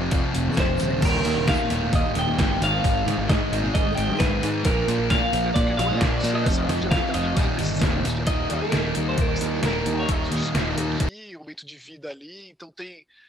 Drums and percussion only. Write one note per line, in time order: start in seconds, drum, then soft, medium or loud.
0.11 kick loud
0.11 open hi-hat medium
0.35 open hi-hat medium
0.57 kick loud
0.57 snare loud
0.57 open hi-hat medium
0.80 open hi-hat medium
1.02 kick loud
1.02 crash medium
1.25 open hi-hat medium
1.48 kick loud
1.48 snare loud
1.48 open hi-hat medium
1.70 open hi-hat medium
1.93 kick loud
1.93 open hi-hat medium
2.15 open hi-hat medium
2.39 kick loud
2.39 snare loud
2.39 open hi-hat medium
2.62 open hi-hat medium
2.84 kick loud
2.84 open hi-hat medium
3.08 snare soft
3.08 open hi-hat medium
3.29 kick loud
3.29 snare loud
3.29 open hi-hat medium
3.53 open hi-hat medium
3.75 kick loud
3.75 open hi-hat medium
3.97 open hi-hat medium
4.20 kick loud
4.20 snare loud
4.20 open hi-hat medium
4.43 open hi-hat medium
4.65 kick loud
4.65 open hi-hat medium
4.88 open hi-hat medium
5.10 kick loud
5.10 snare loud
5.10 open hi-hat medium
5.33 open hi-hat medium
5.56 kick loud
5.56 open hi-hat medium
5.79 open hi-hat medium
6.01 kick loud
6.01 snare loud
6.01 open hi-hat medium
6.24 open hi-hat medium
6.46 kick loud
6.46 open hi-hat medium
6.69 snare soft
6.69 open hi-hat medium
6.92 kick loud
6.92 snare loud
6.92 open hi-hat medium
7.14 open hi-hat medium
7.37 kick loud
7.37 open hi-hat medium
7.59 open hi-hat medium
7.82 kick loud
7.82 snare loud
7.82 open hi-hat medium
8.05 open hi-hat medium
8.27 kick loud
8.27 closed hi-hat medium
8.50 closed hi-hat medium
8.72 snare loud
8.72 closed hi-hat medium
8.95 closed hi-hat medium
9.18 kick loud
9.18 closed hi-hat medium
9.41 closed hi-hat medium
9.63 snare loud
9.63 closed hi-hat medium
9.86 closed hi-hat medium
10.09 kick medium
10.09 closed hi-hat medium
10.32 closed hi-hat medium
10.55 snare medium
10.55 closed hi-hat medium
10.78 closed hi-hat medium
11.00 kick loud
11.00 closed hi-hat medium